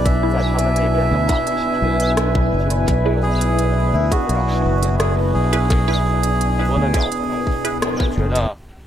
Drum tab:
HH |x--xx--xx--xx--x|x--xx--xx--xx--x|x--xx--xx--xx--x|
SD |------------r---|------------r---|------------r---|
BD |o------o-----o--|o------o--------|o------o--o--o--|